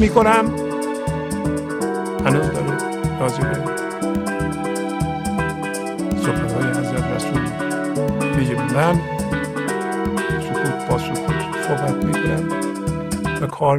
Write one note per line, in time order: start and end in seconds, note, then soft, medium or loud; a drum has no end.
0.00 0.18 D3 medium
0.00 0.19 C#4 medium
0.08 1.78 B3 medium
0.08 1.78 D4 medium
0.08 1.79 D4 medium
0.08 1.78 A4 medium
0.08 1.79 B4 medium
0.08 1.79 C#5 medium
0.08 1.79 A5 medium
0.08 closed hi-hat medium
0.08 cabasa soft
0.22 closed hi-hat soft
0.22 high conga medium
0.33 0.52 D4 medium
0.33 0.52 A4 medium
0.33 0.52 B4 medium
0.33 0.52 C#5 loud
0.33 open hi-hat medium
0.33 cabasa medium
0.46 low conga medium
0.46 cabasa soft
0.57 closed hi-hat medium
0.57 cabasa soft
0.70 0.89 D4 medium
0.70 0.89 A4 medium
0.70 0.89 B4 medium
0.70 0.89 C#5 medium
0.70 closed hi-hat soft
0.70 cabasa soft
0.82 open hi-hat medium
0.82 cabasa medium
0.94 closed hi-hat soft
0.94 cabasa soft
1.07 muted clean electric guitar stroke soft
1.07 closed hi-hat medium
1.07 low conga medium
1.07 cabasa soft
1.20 closed hi-hat soft
1.31 open hi-hat medium
1.31 high conga medium
1.31 cabasa medium
1.44 1.56 D4 medium
1.44 1.56 A4 medium
1.44 1.56 B4 medium
1.44 1.57 D5 loud
1.44 closed hi-hat soft
1.44 low conga medium
1.44 cabasa soft
1.56 closed hi-hat medium
1.56 cabasa soft
1.69 1.80 D4 medium
1.69 1.81 A4 medium
1.69 1.81 B4 medium
1.69 1.80 C#5 medium
1.69 cabasa soft
1.80 3.99 G3 medium
1.80 2.21 E4 medium
1.80 3.99 E4 medium
1.80 5.95 E4 medium
1.80 2.21 F#4 medium
1.80 2.21 G4 medium
1.80 4.00 A#4 medium
1.80 2.21 A#4 medium
1.80 4.00 A#4 medium
1.80 4.00 F#5 medium
1.80 open hi-hat medium
1.80 cabasa medium
1.94 closed hi-hat soft
1.94 cabasa soft
2.06 closed hi-hat medium
2.06 cabasa soft
2.19 closed hi-hat soft
2.19 high conga medium
2.30 2.49 E4 loud
2.30 2.49 F#4 medium
2.30 2.49 G4 medium
2.30 2.49 C#5 loud
2.30 open hi-hat loud
2.30 cabasa medium
2.43 low conga medium
2.43 cabasa soft
2.55 closed hi-hat medium
2.55 cabasa soft
2.67 2.86 E4 medium
2.67 2.86 F#4 medium
2.67 2.86 G4 medium
2.67 2.86 A#4 medium
2.67 closed hi-hat soft
2.67 cabasa soft
2.79 open hi-hat medium
2.79 cabasa medium
2.92 closed hi-hat soft
2.92 cabasa soft
3.03 muted clean electric guitar stroke soft
3.03 closed hi-hat medium
3.03 low conga medium
3.03 cabasa soft
3.17 closed hi-hat soft
3.29 open hi-hat medium
3.29 cabasa medium
3.41 3.53 E4 medium
3.41 3.53 F#4 medium
3.41 3.53 G4 medium
3.41 3.53 C#5 medium
3.41 closed hi-hat soft
3.41 low conga medium
3.41 cabasa soft
3.53 closed hi-hat medium
3.53 cabasa soft
3.66 3.96 E4 medium
3.66 3.96 F#4 medium
3.66 3.97 G4 medium
3.66 3.97 A#4 medium
3.66 cabasa soft
3.77 open hi-hat medium
3.77 cabasa medium
3.90 closed hi-hat soft
3.90 cabasa soft
4.01 5.96 G3 medium
4.01 5.96 D4 medium
4.01 5.96 E4 medium
4.01 5.97 B4 medium
4.01 5.97 G5 medium
4.01 closed hi-hat medium
4.01 cabasa soft
4.15 closed hi-hat soft
4.15 high conga medium
4.26 4.45 E4 loud
4.26 4.46 G4 medium
4.26 4.46 B4 loud
4.26 open hi-hat loud
4.26 cabasa medium
4.40 closed hi-hat soft
4.40 low conga medium
4.40 cabasa soft
4.51 closed hi-hat medium
4.51 cabasa soft
4.64 4.82 E4 medium
4.64 4.83 G4 medium
4.64 4.83 B4 medium
4.64 closed hi-hat soft
4.64 cabasa soft
4.76 open hi-hat medium
4.76 cabasa medium
4.89 closed hi-hat soft
4.89 cabasa soft
5.00 muted clean electric guitar stroke soft
5.00 closed hi-hat medium
5.00 low conga medium
5.00 cabasa soft
5.14 closed hi-hat soft
5.25 open hi-hat loud
5.25 high conga medium
5.25 cabasa medium
5.38 5.50 E4 loud
5.38 5.50 G4 medium
5.38 5.50 B4 loud
5.38 low conga medium
5.38 cabasa soft
5.49 closed hi-hat medium
5.49 cabasa soft
5.62 5.93 E4 medium
5.62 5.93 G4 medium
5.62 5.94 B4 medium
5.62 cabasa soft
5.74 open hi-hat medium
5.74 cabasa medium
5.86 closed hi-hat soft
5.86 cabasa soft
5.98 9.64 D3 medium
5.98 7.92 F#3 medium
5.98 7.93 D4 medium
5.98 7.93 E4 medium
5.98 7.94 C#5 medium
5.98 7.93 C#5 medium
5.98 7.94 E5 medium
5.98 7.94 F#5 medium
5.98 closed hi-hat medium
5.98 cabasa soft
6.11 closed hi-hat soft
6.11 high conga medium
6.23 6.42 D4 loud
6.23 6.42 E4 medium
6.23 6.43 F#4 medium
6.23 6.43 C#5 loud
6.23 open hi-hat loud
6.23 cabasa medium
6.36 closed hi-hat soft
6.36 low conga medium
6.36 cabasa soft
6.48 closed hi-hat medium
6.48 cabasa soft
6.60 6.79 D4 medium
6.60 6.79 E4 medium
6.60 6.79 F#4 medium
6.60 6.80 C#5 medium
6.60 cabasa soft
6.73 open hi-hat medium
6.73 cabasa medium
6.85 closed hi-hat soft
6.85 cabasa soft
6.97 muted clean electric guitar stroke soft
6.97 closed hi-hat medium
6.97 low conga medium
6.97 cabasa soft
7.11 closed hi-hat soft
7.21 open hi-hat loud
7.21 cabasa medium
7.34 7.46 D4 medium
7.34 7.47 E4 medium
7.34 7.47 F#4 medium
7.34 7.47 C#5 loud
7.34 closed hi-hat soft
7.34 low conga medium
7.34 cabasa soft
7.46 closed hi-hat medium
7.46 cabasa soft
7.59 7.90 D4 medium
7.59 7.90 E4 medium
7.59 7.90 F#4 medium
7.59 7.90 C#5 medium
7.59 cabasa soft
7.71 open hi-hat medium
7.71 cabasa medium
7.84 closed hi-hat soft
7.84 cabasa soft
7.95 9.65 D3 medium
7.95 9.65 B3 medium
7.95 9.65 A4 medium
7.95 9.66 B4 medium
7.95 9.66 C#5 medium
7.95 9.66 A5 medium
7.95 closed hi-hat medium
7.95 cabasa soft
8.08 closed hi-hat soft
8.08 high conga medium
8.20 8.39 C#4 loud
8.20 8.39 D4 medium
8.20 8.39 A4 medium
8.20 8.39 B4 loud
8.20 open hi-hat medium
8.20 cabasa medium
8.33 closed hi-hat soft
8.33 low conga medium
8.33 cabasa soft
8.45 closed hi-hat medium
8.45 cabasa soft
8.57 8.76 C#4 medium
8.57 8.76 D4 medium
8.57 8.76 A4 medium
8.57 8.76 B4 medium
8.57 closed hi-hat soft
8.57 cabasa soft
8.69 open hi-hat medium
8.69 cabasa medium
8.82 closed hi-hat soft
8.82 cabasa soft
8.94 muted clean electric guitar stroke soft
8.94 closed hi-hat medium
8.94 low conga medium
8.94 cabasa soft
9.07 closed hi-hat soft
9.19 open hi-hat loud
9.19 high conga medium
9.19 cabasa medium
9.31 9.43 C#4 loud
9.31 9.43 D4 medium
9.31 9.43 A4 loud
9.31 9.44 B4 loud
9.31 closed hi-hat soft
9.31 low conga medium
9.31 cabasa soft
9.43 closed hi-hat medium
9.43 cabasa soft
9.56 9.68 C#4 medium
9.56 9.67 D4 medium
9.56 9.68 A4 medium
9.56 9.68 B4 medium
9.56 cabasa soft
9.67 11.86 G3 medium
9.67 11.86 E4 medium
9.67 10.08 E4 medium
9.67 13.51 E4 medium
9.67 10.08 F#4 medium
9.67 10.08 G4 medium
9.67 11.87 A#4 medium
9.67 10.08 A#4 medium
9.67 11.87 A#4 medium
9.67 11.87 F#5 medium
9.67 open hi-hat medium
9.67 cabasa medium
9.81 closed hi-hat soft
9.81 cabasa soft
9.92 closed hi-hat medium
9.92 cabasa soft
10.05 closed hi-hat soft
10.05 high conga medium
10.17 10.36 E4 loud
10.17 10.36 F#4 medium
10.17 10.36 G4 medium
10.17 10.36 A#4 loud
10.17 open hi-hat medium
10.17 cabasa medium
10.30 closed hi-hat soft
10.30 low conga medium
10.30 cabasa soft
10.42 closed hi-hat medium
10.42 cabasa soft
10.54 10.73 E4 medium
10.54 10.73 F#4 medium
10.54 10.73 G4 medium
10.54 10.73 A#4 medium
10.54 closed hi-hat soft
10.54 cabasa soft
10.65 open hi-hat medium
10.65 cabasa medium
10.79 closed hi-hat soft
10.79 cabasa soft
10.90 muted clean electric guitar stroke soft
10.90 closed hi-hat medium
10.90 low conga medium
10.90 cabasa soft
11.04 closed hi-hat soft
11.15 open hi-hat loud
11.15 cabasa medium
11.28 11.39 E4 medium
11.28 11.40 F#4 loud
11.28 11.40 G4 medium
11.28 11.40 A#4 medium
11.28 closed hi-hat soft
11.28 low conga medium
11.28 cabasa soft
11.40 11.52 A#5 medium
11.40 closed hi-hat medium
11.40 cabasa soft
11.52 11.64 E4 medium
11.52 11.83 F#4 medium
11.52 11.83 G4 medium
11.52 11.84 A#4 medium
11.52 cabasa soft
11.63 11.87 F#5 medium
11.63 open hi-hat medium
11.63 cabasa medium
11.77 closed hi-hat soft
11.77 cabasa soft
11.88 13.51 G3 medium
11.88 13.51 D4 medium
11.88 13.51 E4 medium
11.88 13.51 B4 medium
11.88 closed hi-hat medium
11.88 cabasa soft
12.02 closed hi-hat soft
12.02 high conga medium
12.13 12.32 E4 loud
12.13 12.33 G4 medium
12.13 12.33 B4 loud
12.13 open hi-hat medium
12.13 cabasa medium
12.26 closed hi-hat soft
12.26 low conga medium
12.26 cabasa soft
12.37 closed hi-hat medium
12.37 cabasa soft
12.50 12.69 E4 medium
12.50 12.69 G4 medium
12.50 12.70 C#5 medium
12.50 closed hi-hat soft
12.50 cabasa soft
12.62 open hi-hat medium
12.62 cabasa medium
12.75 closed hi-hat soft
12.75 cabasa soft
12.87 muted clean electric guitar stroke soft
12.87 closed hi-hat medium
12.87 low conga medium
12.87 cabasa soft
13.00 closed hi-hat soft
13.12 open hi-hat medium
13.12 high conga medium
13.12 cabasa medium
13.24 13.37 E4 loud
13.24 13.37 G4 medium
13.24 13.37 B4 loud
13.24 closed hi-hat soft
13.24 low conga medium
13.24 cabasa soft
13.36 closed hi-hat medium
13.36 cabasa soft